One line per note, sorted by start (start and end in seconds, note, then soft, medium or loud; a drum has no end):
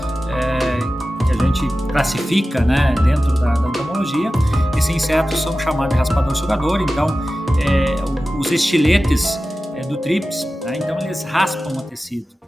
0.00 0.73 A1 loud
0.00 1.38 E3 medium
0.00 1.45 E3 medium
0.00 2.94 A3 medium
0.00 1.40 C#4 medium
0.00 4.50 C#4 medium
0.00 1.42 A4 loud
0.00 2.94 A4 medium
0.00 0.31 D#6 medium
0.00 closed hi-hat medium
0.09 closed hi-hat medium
0.16 closed hi-hat soft
0.22 closed hi-hat medium
0.33 0.49 C#6 medium
0.42 closed hi-hat medium
0.52 0.60 C6 medium
0.61 0.78 C#6 medium
0.61 finger snap medium
0.61 snare loud
0.61 closed hi-hat medium
0.72 0.88 A2 loud
0.81 0.98 D#6 medium
0.81 closed hi-hat medium
0.86 1.00 A1 loud
1.00 1.17 C#6 medium
1.00 closed hi-hat medium
1.20 1.39 A1 loud
1.20 1.37 C6 medium
1.20 kick loud
1.20 closed hi-hat soft
1.27 closed hi-hat medium
1.33 closed hi-hat medium
1.37 1.91 F#1 loud
1.37 3.02 F#3 medium
1.37 2.95 F#3 medium
1.37 2.96 C#4 medium
1.37 1.56 D#6 loud
1.37 kick loud
1.37 closed hi-hat medium
1.43 3.05 A4 loud
1.59 1.76 C#6 medium
1.59 closed hi-hat soft
1.59 open hi-hat medium
1.70 closed hi-hat medium
1.79 closed hi-hat medium
1.89 2.08 E1 loud
1.89 cross-stick medium
1.99 2.73 C6 medium
1.99 closed hi-hat medium
2.18 finger snap medium
2.18 snare loud
2.18 closed hi-hat medium
2.23 closed hi-hat medium
2.29 closed hi-hat medium
2.33 closed hi-hat soft
2.38 closed hi-hat medium
2.44 closed hi-hat medium
2.51 closed hi-hat medium
2.57 2.76 F#1 loud
2.57 kick loud
2.57 closed hi-hat medium
2.77 2.96 F#1 loud
2.77 2.94 C6 medium
2.77 kick loud
2.77 closed hi-hat medium
2.94 3.63 C#2 loud
2.94 4.58 E3 medium
2.94 4.52 E3 medium
2.94 6.07 G#3 medium
2.94 4.59 C#4 medium
2.94 6.07 G#4 medium
2.94 3.13 E6 loud
2.94 kick loud
2.94 closed hi-hat medium
2.99 4.55 G#4 medium
3.16 3.44 D#6 medium
3.16 closed hi-hat medium
3.23 closed hi-hat medium
3.29 closed hi-hat soft
3.36 closed hi-hat medium
3.46 3.63 C#6 medium
3.56 closed hi-hat medium
3.66 3.74 C6 medium
3.75 3.92 C#6 medium
3.75 finger snap medium
3.75 snare loud
3.75 closed hi-hat medium
3.95 4.11 D#6 medium
3.95 closed hi-hat medium
4.14 4.31 C#6 medium
4.14 closed hi-hat medium
4.34 4.53 G#2 loud
4.34 4.51 C6 medium
4.34 kick loud
4.34 closed hi-hat soft
4.41 closed hi-hat medium
4.47 6.15 D#3 medium
4.47 closed hi-hat medium
4.53 4.72 G#1 loud
4.53 6.09 D#3 medium
4.53 6.16 C4 medium
4.53 6.09 C4 medium
4.53 6.19 G#4 medium
4.53 4.70 D#6 loud
4.53 kick loud
4.53 closed hi-hat medium
4.73 5.87 G#1 loud
4.73 4.90 C#6 medium
4.73 kick loud
4.73 open hi-hat medium
4.93 closed hi-hat medium
5.03 cross-stick loud
5.12 5.38 E5 medium
5.12 5.87 C6 medium
5.12 closed hi-hat medium
5.31 5.90 D#5 medium
5.31 finger snap loud
5.31 snare loud
5.31 closed hi-hat soft
5.37 closed hi-hat medium
5.42 closed hi-hat medium
5.47 closed hi-hat medium
5.51 5.77 C#5 medium
5.51 closed hi-hat medium
5.62 closed hi-hat medium
5.71 6.16 C5 medium
5.71 closed hi-hat medium
5.90 6.10 G#1 loud
5.90 6.13 D#5 medium
5.90 6.07 C6 medium
5.90 kick loud
5.90 closed hi-hat medium
6.07 7.01 A1 loud
6.07 7.72 E3 medium
6.07 7.66 E3 medium
6.07 9.21 A3 medium
6.07 7.67 C#4 medium
6.07 9.21 C#4 medium
6.07 7.66 A4 medium
6.07 6.27 E6 loud
6.07 kick loud
6.07 closed hi-hat medium
6.13 7.70 A4 medium
6.30 6.58 D#6 medium
6.30 closed hi-hat medium
6.36 closed hi-hat medium
6.43 closed hi-hat soft
6.50 closed hi-hat medium
6.60 6.77 C#6 medium
6.69 closed hi-hat medium
6.79 6.87 C6 medium
6.88 7.05 C#6 medium
6.88 finger snap medium
6.88 snare loud
6.88 closed hi-hat medium
6.99 7.15 A2 loud
7.08 7.25 D#6 medium
7.08 closed hi-hat medium
7.14 7.27 A1 loud
7.28 7.45 C#6 medium
7.28 closed hi-hat medium
7.47 7.66 A1 loud
7.47 7.64 C6 medium
7.47 kick loud
7.47 closed hi-hat soft
7.54 closed hi-hat medium
7.61 closed hi-hat medium
7.65 8.18 F#1 loud
7.65 9.29 F#3 medium
7.65 9.23 F#3 medium
7.65 9.23 C#4 medium
7.65 9.23 A4 medium
7.65 7.84 D#6 loud
7.65 kick loud
7.65 closed hi-hat medium
7.70 9.32 A4 loud
7.87 8.03 C#6 medium
7.87 closed hi-hat soft
7.87 open hi-hat medium
7.97 closed hi-hat medium
8.07 closed hi-hat medium
8.17 8.35 E1 loud
8.17 cross-stick medium
8.26 9.00 C6 medium
8.26 closed hi-hat medium
8.45 finger snap medium
8.45 snare loud
8.45 closed hi-hat medium
8.51 closed hi-hat medium
8.56 closed hi-hat medium
8.61 closed hi-hat soft
8.65 closed hi-hat medium
8.72 closed hi-hat medium
8.78 closed hi-hat medium
8.85 9.04 F#1 loud
8.85 kick loud
8.85 closed hi-hat medium
9.04 9.23 F#1 loud
9.04 9.21 C6 medium
9.04 kick loud
9.04 closed hi-hat medium
9.21 10.86 E3 medium
9.21 10.79 E3 medium
9.21 10.79 G#3 medium
9.21 10.87 C#4 medium
9.21 10.79 C#4 medium
9.21 11.89 G#4 medium
9.21 9.41 E5 loud
9.21 closed hi-hat medium
9.26 10.83 G#4 medium
9.44 9.72 D#5 medium
9.44 closed hi-hat medium
9.50 closed hi-hat medium
9.57 closed hi-hat soft
9.63 closed hi-hat medium
9.74 9.90 C#5 medium
9.83 closed hi-hat medium
9.93 10.01 C5 medium
10.03 10.19 C#5 medium
10.03 closed hi-hat medium
10.22 10.39 D#5 medium
10.22 closed hi-hat medium
10.42 10.58 C#5 medium
10.42 closed hi-hat medium
10.61 10.78 C5 medium
10.61 closed hi-hat soft
10.68 closed hi-hat medium
10.75 11.89 D#3 medium
10.75 closed hi-hat medium
10.81 11.89 D#3 medium
10.81 11.89 G#3 medium
10.81 11.89 C4 medium
10.81 11.89 G#4 medium
10.81 10.98 D#5 loud
10.81 closed hi-hat medium
11.01 11.17 C#5 medium
11.01 closed hi-hat medium
11.20 closed hi-hat medium
11.40 11.89 C5 medium
11.40 closed hi-hat medium
11.59 closed hi-hat soft
11.65 closed hi-hat soft
11.70 closed hi-hat medium
11.74 closed hi-hat medium
11.79 closed hi-hat medium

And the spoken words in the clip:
é, que a gente classifica né, dentro da, da, entomologia, esses insetos são chamados de raspador-sugador. Então, é, os estiletes é, do TRIPS, né? então eles raspam o tecido.